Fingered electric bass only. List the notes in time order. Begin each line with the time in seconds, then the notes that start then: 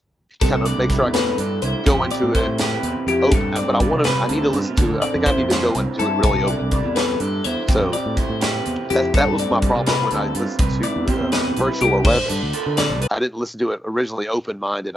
0.42 C2
0.78 C2
1.02 E2
1.38 G2
1.62 C2
1.87 F2
2.23 A2
2.47 A2
2.83 E2
3.07 F2
3.32 G2
3.69 G2
3.92 C3
4.30 D2
4.53 G2
4.78 D2
5.15 F2
5.38 F2
5.75 C2
5.99 G2
6.23 C2
6.61 C2
6.85 E2
7.20 G2
7.45 E2
7.69 F2
8.06 A2
8.30 A2
8.66 E2
8.91 F2
9.14 G2
9.51 G2
9.75 C3
10.12 D2
10.35 G2
10.59 C2
10.96 E2
11.21 E2
11.57 B1
11.81 C2
12.05 D2
12.30 G2
12.43 D2
12.66 D3
12.90 C2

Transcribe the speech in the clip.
kind of make sure I can go into it open. But I want to. I need to listen to it. I think I need to go into it really open minded. So that that was my problem when I listened to uh, Virtual Eleven. I didn't listen to it originally open minded.